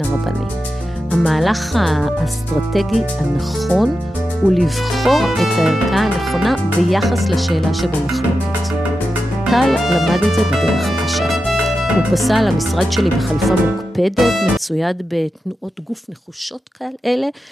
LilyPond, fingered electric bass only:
\new Staff \with { instrumentName = "Fingered electric bass" } { \clef bass \time 4/4 \key a \minor \tempo 4 = 197 a,,4. b,,4. d,4~ | d,4. e,4 b,,8 a,,4~ | a,,4. b,,4. d,4~ | d,4. e,4 b,,8 a,,4~ |
a,,4. a,4. c,4~ | c,4. g,4. f,4~ | f,4. c,4. e,4~ | e,4. a,,4. d,4~ |
d,4. f,4. e,4~ | e,4. b,,4. a,,4~ | a,,4. e,4. a,,4 | a,,8 a,,8 r4. a,,8 r8 a,,8 | }